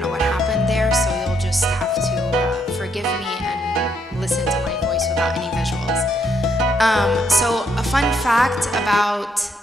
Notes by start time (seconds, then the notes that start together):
Already playing: D#2
0.04 B4
0.19 C#2 B3 E4 B4 D5 G#5
0.39 E5
0.55 B1 D#5
0.75 E5
0.91 B3 F#4 D#5 F#5 B5
1.10 G5
1.26 F#1 F#5
1.62 B3 F#4 D#5 B5
1.81 E5
1.97 B1 D#5
2.17 C#5
2.32 B3 F#4 B4 D#5 B5
2.52 A#4
2.68 F#1 A4
3.04 B3 F#4 D#5 B5
3.24 A4
3.40 E2 G#4
3.59 G#4
3.75 B3 E4 F#4 B4 G#5
3.95 E4
4.11 B1
4.31 C5
4.46 B3 E4 B4 C#5 G#5
4.67 D#5
4.82 E2 E5
5.01 F#5
5.16 B3 E4 B4 G#5
5.36 A5
5.52 B1 G#5
5.72 F#5
5.88 B3 E4 B4 E5 G#5
6.08 D5
6.23 B1 D#5
6.44 E5
6.59 B3 F#4 C#5 D#5 B5
6.79 C5
6.95 F#1 B4
7.15 A4
7.30 B3 F#4 G#4 D#5 B5
7.51 G4
7.66 B1 F#4
7.86 G4
8.02 B3 F#4 G#4 D#5 B5
8.21 A4
8.37 F#1 B4
8.57 A4
8.73 B3 F#4 G#4 D#5 B5
8.93 G#4